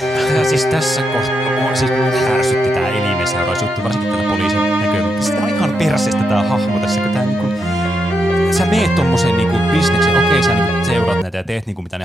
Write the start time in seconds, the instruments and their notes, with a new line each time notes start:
Already playing: cello C3, viola G4, violin G5
0.00 violin D#5
0.26 violin C5
0.54 violin D#5
0.78 viola G#4, violin C5 G#5
1.07 violin D#5
1.31 violin C5
1.56 violin D#5
1.81 viola G4, violin C5 G5
2.06 violin D#5
2.29 violin C5
2.55 violin D#5
2.80 viola F4, violin C5 F5
3.05 violin D#5
3.30 violin C5
3.55 violin D#5
3.78 cello G#2, viola D#4, violin D#5
4.04 violin C5
4.28 violin D#5
4.53 violin C5
4.76 violin D#5
5.03 violin C5
5.25 viola D4, violin D5 D#5
5.50 violin C5
5.74 viola C4, violin C5 D#5
5.98 violin C5
6.21 violin D#5
6.47 violin C5
6.68 viola F4, violin D#5 F5
6.92 violin C5
7.14 viola D#4, violin D#5
7.38 violin C5
7.59 viola F4, violin F5
7.63 cello F2, violin F5
7.85 violin C#5
8.09 viola G4, violin F5 G5
8.30 violin C#5
8.55 viola G#4, violin F5 G#5
8.78 viola C5, violin C#5 C6
9.02 viola A#4, violin F5 A#5
9.25 violin C#5
9.48 viola G#4, violin F5 G#5
9.75 violin C#5
9.98 violin F5
10.23 violin C#5
10.45 violin F5
10.69 violin C#5
10.90 viola A#4, violin A#5
10.94 violin F5
11.15 violin C#5